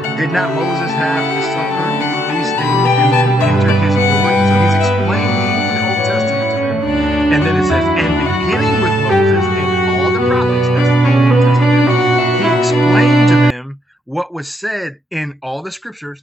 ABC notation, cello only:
X:1
M:6/8
L:1/8
Q:3/8=71
K:D
V:1 name="Cello" clef=bass
C,3 C,3 | D,3 B,,3 | G,,3 G,,3 | A,,3 A,,3 |
D,,2 F,, E,, D,, F,, | A,,2 G,, F,,3 | B,,6 | ^A,,3 B,,3 |]